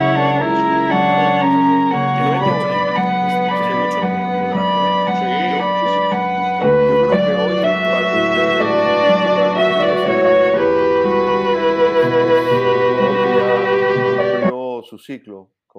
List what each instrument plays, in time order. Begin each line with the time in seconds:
Already playing: upright piano F#2 C#3 F#3 C#4 A#4, cello E4, viola C#5, violin F#5
0.17 upright piano C#4 A#4, cello D4
0.41 upright piano C#2, cello E4, viola A#4, violin A#5
0.67 upright piano C#4 A#4
0.90 upright piano F#3, cello D4, viola C#5, violin F#5
1.17 upright piano C#4 A#4
1.40 cello C#4, viola A#4, violin A#5
1.68 upright piano C#4 A#4
1.91 upright piano C#3, cello A#3, viola C#5, violin F#5
2.19 upright piano C#4 A#4
2.43 upright piano B1, cello B3, viola D5, violin B5
2.72 upright piano D4 B4
2.96 upright piano F#3, viola B4, violin F#5
3.23 upright piano D4 B4
3.49 viola D5, violin B5
3.75 upright piano D4 B4
4.02 upright piano F#2, viola B4, violin F#5
4.28 upright piano D4 B4
4.54 upright piano F#2, viola D5, violin B5
4.80 upright piano D4 B4
5.07 upright piano F#3, viola B4, violin F#5
5.33 upright piano D4 B4
5.59 viola D5, violin B5
5.85 upright piano D4 B4
6.11 upright piano F#2, viola B4, violin F#5
6.38 upright piano D4 B4
6.62 upright piano D2 B4, viola F#4, violin B4
6.89 upright piano F#4 B4
7.12 upright piano F#3 D5, violin D5
7.37 upright piano F#4 B4
7.63 violin E5, upright piano E5
7.86 upright piano F#4 B4
8.13 upright piano A2
8.37 upright piano F#4 B4
8.60 upright piano A2 D5, cello D4, violin D5
8.85 upright piano F#4 B4
9.09 upright piano F#3
9.32 upright piano F#4 B4
9.56 cello F#4, upright piano E5, violin E5
9.79 upright piano F#4 B4 D5, violin D5
10.04 upright piano A2 C#5, violin C#5
10.31 upright piano B4
10.54 upright piano E2 B4, viola F#4, cello G4, violin B4
10.80 upright piano F#4 B4
11.04 upright piano G3, cello F#4
11.28 upright piano F#4 B4
11.54 cello E4
11.77 upright piano F#4 B4
12.02 upright piano B2
12.26 upright piano F#4 B4
12.50 upright piano B2, cello G4
12.75 upright piano F#4 B4
12.99 upright piano G3, cello G4
13.24 upright piano B4 F#5
13.72 upright piano F#4 B4
13.95 upright piano B2
14.18 upright piano F#4 B4 D5, violin D5
14.42 upright piano F#2 C#5, cello F#4, viola F#4, violin C#5